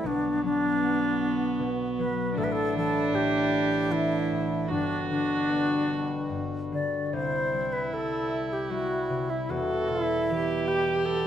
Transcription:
Already playing: A1 A2 E3 G3
0.03 B1 B2 D3 B3 D4 F#4
0.43 F#3 D4
0.82 B3
1.59 B2
1.98 F#3 B4
2.35 A1 A2 A3 D4 E4 A4
2.44 B4
2.52 A4
2.76 E3 A4
3.13 A2 G4
3.90 E3 E4
4.31 A2
4.68 G1 G2 B2 G3 D4 F#4
5.09 D3 D4
5.49 B3
6.29 G2
6.72 D3 D5
7.06 D5
7.11 C2 C3 E4 C5
7.54 G3
7.73 B4
7.92 C3 A4
8.53 G4
8.70 G3 F#4
9.10 C3
9.30 E4
9.49 E1 E2 B2 F#4 A4
9.89 B2 E4
10.30 E3 G4
10.68 G4
11.05 B3 A4

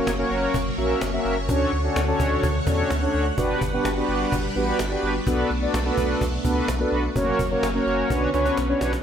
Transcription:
Already playing: F#3 A#3 C#4 F#4 A#4 C#5
0.07 F#1, cajon slap
0.19 A#3 C#4 F#4 A#4 C#5
0.31 F#1, cajon slap
0.54 F#1, cajon bass
0.78 A#1 A#3 C#4 F#4 A#4 E5, cajon slap
1.01 F#1, cajon slap
1.13 A#3 C#4 F#4 A#4 E5
1.25 F#1, cajon slap
1.49 D2 D3 A3 C#4 D4 F#4 A4 C#5 F#5, cajon bass
1.72 D2, cajon slap
1.84 C#4 D4 F#4 A4 C#5
1.96 D2, cajon slap
2.08 C#4 D4 F#4 A4 C#5
2.20 D2, cajon bass
2.43 D2, cajon bass
2.67 E2 C#4 D4 F#4 A4 C#5, cajon bass
2.90 D2, cajon slap
3.02 C#4 D4 F#4 A4 C#5
3.14 D2
3.38 G1 G3 B3 D4 F#4 G4 B4, cajon bass
3.61 G1, cajon bass
3.73 B3 D4 F#4 G4 B4
3.85 G1, cajon slap
3.97 B3 D4 F#4 G4 B4
4.09 G1, cajon slap
4.32 G1, cajon bass
4.56 A1 B3 D4 F#4 G4 B4, cajon slap
4.79 G1, cajon slap
4.91 B3 D4 F#4 G4 B4
5.03 G1
5.27 B1 A3 B3 D4 F#4 A4 B4, cajon bass
5.50 B1, cajon slap
5.62 B3 D4 F#4 A4 D5
5.74 B1, cajon slap
5.86 B3 D4 F#4 A4 B4
5.97 B1, cajon bass
6.21 B1, cajon bass
6.45 C#2 B3 D4 F#4 A4 B4, cajon bass
6.68 B1, cajon slap
6.80 B3 D4 F#4 A4 B4
6.92 B1
7.16 F#1 F#3 A#3 C#4 F#4 A#4 C#5, cajon bass
7.39 F#1, cajon bass
7.51 A#3 C#4 F#4 A#4 C#5
7.63 F#1, cajon slap
7.75 A#3 C#4 F#4 A#4 C#5
7.87 F#1, cajon slap
8.10 B1 D3 B3 C#4 D4 F#4 B4 C#5, cajon bass, cajon slap
8.34 C#2 C#4 D4 F#4 B4 C#5, cajon slap
8.46 cajon slap
8.57 B1, cajon slap
8.69 C#4 D4 F#4 B4 C#5
8.81 B1, cajon slap
8.93 cajon slap

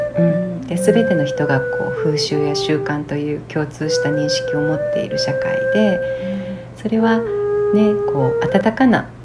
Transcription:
Already playing: D5
0.12 D5
0.75 C5
1.29 C5
1.36 B4
1.97 A4
2.30 G4
3.86 B4
4.14 C5
4.48 B4
4.77 D5
5.08 C5
6.97 A#4
7.26 G#4
8.19 A#4
8.49 C5

